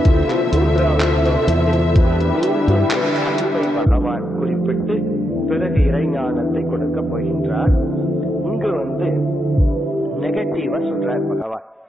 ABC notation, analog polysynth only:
X:1
M:4/4
L:1/8
Q:1/4=63
K:Ddor
V:1 name="Analog polysynth"
[EFAc]4 [DEGB]4 | [F,DGA]3 [E,DEGB]4- [E,DEGB] | [D,EFAc]4 [DEGB]4 |]